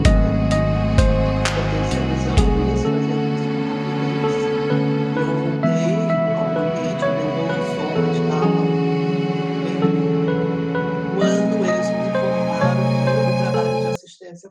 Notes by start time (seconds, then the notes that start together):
Already playing: F#4
0.04 G#1 D#3 F#3 A3 C4 G#4 D#5, kick, closed hi-hat
0.51 D#5, closed hi-hat
0.98 C5, kick, closed hi-hat
1.46 clap, closed hi-hat
1.91 C2, closed hi-hat
2.37 C2 F#3 A3 C4 G#4, kick, closed hi-hat
2.84 D3 A3 B3 C#4 A4
4.24 A4
4.70 D3 A3 C#4 B4
5.17 B4
5.62 C#3 E3 F#3 G#3 B3 E4 F#4 E5
6.10 E5
6.56 B4
7.02 C#5
7.49 B4
7.95 E3 B3 G#4 A4
8.42 D3 E3 F#3 A3 C#4 G#4
9.82 E3 F#3 C#4 A4
10.28 B4
10.75 B4
11.21 C3 F#3 A3 C4 D#4 D#5 G#5
11.68 D#5
12.15 C5
12.61 C3 F#3 A3 C#5
13.07 C5
13.54 A4